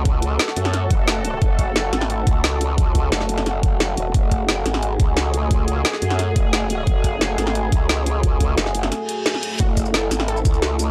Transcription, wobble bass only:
X:1
M:4/4
L:1/8
Q:1/4=176
K:F#m
V:1 name="Wobble bass" clef=bass
C,,2 z F,,2 F,,,3 | F,,,3 G,,,2 C,,3- | C,,2 F,,,4- F,,, E,,, | F,,,3 G,,,2 C,,3- |
C,,2 z F,,2 F,,,3 | F,,,3 G,,,2 C,,3- | C,,2 F,,,2 z4 | F,,,3 G,,,2 C,,3 |]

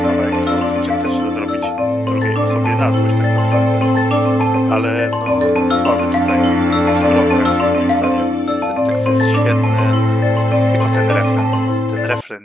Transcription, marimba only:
X:1
M:3/4
L:1/16
Q:1/4=103
K:Aphr
V:1 name="Marimba"
C z C F D C z C E z3 | C z C A D C z C E z3 | C z C A D C z C E z3 | C A C F D C z C E z3 |
C A C F D C z C E z3 | C c C A D C z C E z3 | C c C A D C z C E z3 |]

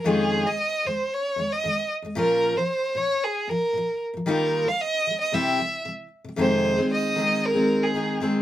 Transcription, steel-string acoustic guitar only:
X:1
M:4/4
L:1/16
Q:1/4=114
K:Fm
V:1 name="Steel-string acoustic guitar" clef=bass
[F,,E,A,DEF]3 [F,,E,A,]2 z [F,,E,A,]2 z2 [F,,E,A,]2 [F,,E,A,]2 z [F,,E,A,] | [B,,F,DFB]3 [B,,F,]2 z [B,,F,]2 z2 [B,,F,]2 [B,,F,]2 z [B,,F,] | [E,G,B,EF]3 [E,G,]2 z [E,G,]2 [C,G,C=EG]2 [C,G,]2 [C,G,]2 z [C,G,] | [F,,C,E,A,CA]3 [E,A,CA]3 [E,A,CA]3 [E,A,CA]3 [E,A,CA]2 [E,A,CA]2 |]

